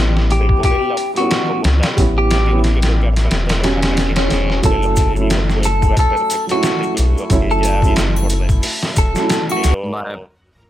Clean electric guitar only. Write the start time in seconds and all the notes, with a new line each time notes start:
0.32 G4
0.65 G4
1.17 F#4
2.18 G4
3.65 C#4
4.17 C#4
4.65 A4
5.65 A4
5.99 A4
6.52 F#4
7.51 A4
8.98 A4
9.52 F#4